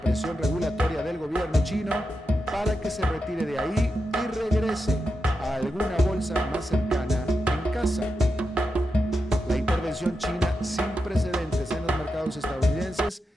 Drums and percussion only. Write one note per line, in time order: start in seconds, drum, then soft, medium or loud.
0.06 bombo low loud
0.06 cowbell medium
0.06 high conga medium
0.24 bombo rim medium
0.24 djembe slap medium
0.24 shekere soft
0.43 cowbell soft
0.43 low conga medium
0.43 djembe bass medium
0.43 shekere medium
0.62 cowbell soft
0.62 djembe slap soft
0.62 high conga medium
0.62 djembe tone medium
0.62 shekere soft
0.80 bombo rim medium
0.80 bombo low medium
0.80 djembe slap medium
0.98 bombo rim soft
0.98 cowbell medium
0.98 djembe slap soft
1.17 djembe slap soft
1.35 bombo rim medium
1.35 djembe slap medium
1.35 djembe tone medium
1.54 bombo low medium
1.54 cowbell medium
1.54 djembe slap soft
1.54 djembe bass medium
1.54 low conga medium
1.54 shekere medium
1.73 bombo rim soft
1.73 high conga medium
1.91 bombo rim loud
1.91 cowbell soft
1.91 djembe slap medium
2.10 bombo rim soft
2.10 djembe tone medium
2.29 bombo low loud
2.29 cowbell medium
2.29 high conga medium
2.47 bombo rim medium
2.47 djembe slap medium
2.47 shekere soft
2.66 cowbell soft
2.66 djembe bass medium
2.66 low conga medium
2.66 shekere soft
2.84 cowbell soft
2.84 djembe slap soft
2.84 high conga medium
2.84 djembe tone medium
2.84 shekere soft
3.02 bombo rim medium
3.02 bombo low medium
3.02 djembe slap medium
3.02 high conga soft
3.22 bombo rim soft
3.22 cowbell soft
3.22 djembe slap soft
3.40 djembe slap soft
3.40 high conga medium
3.59 bombo rim medium
3.59 cowbell soft
3.59 djembe tone soft
3.77 bombo rim soft
3.77 bombo low loud
3.77 cowbell medium
3.77 djembe slap soft
3.77 high conga soft
3.77 djembe bass medium
3.77 low conga medium
3.77 shekere medium
3.95 djembe slap soft
3.95 high conga medium
4.14 bombo rim loud
4.14 cowbell soft
4.14 djembe slap medium
4.33 djembe tone medium
4.33 shekere soft
4.51 bombo low loud
4.51 cowbell soft
4.51 high conga medium
4.51 shekere soft
4.69 bombo rim medium
4.69 djembe slap medium
4.88 cowbell soft
4.88 djembe bass medium
4.88 low conga medium
4.88 shekere soft
5.06 bombo rim soft
5.06 cowbell soft
5.06 djembe slap soft
5.06 djembe tone medium
5.06 high conga medium
5.24 bombo rim medium
5.24 bombo low medium
5.24 djembe slap medium
5.24 shekere soft
5.44 cowbell soft
5.44 shekere soft
5.63 high conga medium
5.80 bombo rim medium
5.80 cowbell soft
5.80 djembe slap medium
5.80 djembe tone medium
5.80 high conga soft
5.98 bombo low loud
5.98 cowbell medium
5.98 djembe slap soft
5.98 djembe tone loud
5.98 low conga medium
5.98 djembe bass medium
5.98 shekere medium
6.17 bombo rim soft
6.17 high conga medium
6.36 bombo rim medium
6.36 cowbell medium
6.36 djembe slap medium
6.36 djembe tone medium
6.54 bombo rim soft
6.54 djembe slap medium
6.54 djembe tone medium
6.73 bombo low loud
6.73 cowbell medium
6.73 high conga medium
6.73 djembe tone medium
6.91 bombo rim medium
6.91 djembe slap medium
6.91 djembe tone loud
6.91 shekere soft
7.10 cowbell soft
7.10 low conga medium
7.10 djembe bass medium
7.10 shekere medium
7.28 cowbell medium
7.28 djembe slap soft
7.28 djembe tone medium
7.28 high conga medium
7.28 djembe tone medium
7.28 shekere soft
7.47 bombo rim medium
7.47 bombo low medium
7.47 djembe slap medium
7.65 bombo rim soft
7.65 cowbell medium
7.65 djembe slap soft
7.65 djembe tone medium
7.83 djembe slap soft
7.83 djembe tone loud
7.83 high conga medium
8.02 cowbell medium
8.02 djembe slap medium
8.02 djembe tone medium
8.20 bombo low loud
8.20 cowbell medium
8.20 djembe slap soft
8.20 djembe tone medium
8.20 low conga medium
8.20 djembe bass medium
8.20 shekere medium
8.39 bombo rim soft
8.39 djembe slap medium
8.39 high conga medium
8.57 bombo rim loud
8.57 cowbell medium
8.57 djembe slap medium
8.57 djembe tone medium
8.75 bombo rim soft
8.75 djembe tone loud
8.75 djembe tone medium
8.94 bombo low medium
8.94 cowbell medium
8.94 high conga medium
9.13 djembe slap medium
9.13 djembe tone medium
9.13 shekere soft
9.32 cowbell soft
9.32 djembe slap medium
9.32 djembe bass medium
9.32 low conga medium
9.32 shekere medium
9.50 cowbell medium
9.50 djembe slap soft
9.50 djembe tone medium
9.50 high conga medium
9.50 shekere soft
9.68 bombo rim medium
9.68 bombo low medium
9.68 djembe slap medium
9.68 high conga soft
9.86 bombo rim soft
9.86 cowbell soft
9.86 djembe slap soft
10.06 djembe slap soft
10.06 high conga medium
10.23 bombo rim medium
10.23 cowbell soft
10.23 djembe slap medium
10.23 djembe tone medium
10.41 bombo low loud
10.41 cowbell medium
10.41 djembe slap loud
10.41 djembe slap soft
10.41 low conga medium
10.41 djembe bass medium
10.41 shekere medium
10.60 bombo rim soft
10.60 high conga medium
10.79 bombo rim medium
10.79 cowbell soft
10.79 djembe slap medium
10.97 bombo rim soft
10.97 djembe slap medium
10.97 djembe tone medium
11.15 bombo low loud
11.15 cowbell medium
11.15 high conga medium
11.34 bombo rim medium
11.34 djembe slap loud
11.34 djembe slap medium
11.34 shekere soft
11.52 cowbell soft
11.52 low conga medium
11.52 djembe bass medium
11.52 shekere medium
11.71 cowbell medium
11.71 djembe slap medium
11.71 djembe slap soft
11.71 djembe tone medium
11.71 high conga medium
11.71 shekere soft
11.89 bombo rim medium
11.89 bombo low medium
11.89 djembe slap medium
11.89 high conga soft
12.07 bombo rim soft
12.07 cowbell medium
12.07 djembe slap soft
12.26 djembe slap soft
12.26 high conga medium
12.44 bombo rim medium
12.44 djembe slap medium
12.44 djembe tone medium
12.62 bombo low loud
12.62 cowbell medium
12.62 djembe bass medium
12.62 low conga medium
12.62 shekere medium
12.81 bombo rim soft
12.81 high conga medium
12.81 shekere soft
12.99 bombo rim loud
12.99 cowbell soft
12.99 djembe slap medium
12.99 djembe slap loud
12.99 high conga soft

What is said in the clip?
presión regulatoria del gobierno chino para que se retire de ahí y regrese a alguna bolsa más cercana en casa. La intervención china sin precedentes en los mercados estadounidenses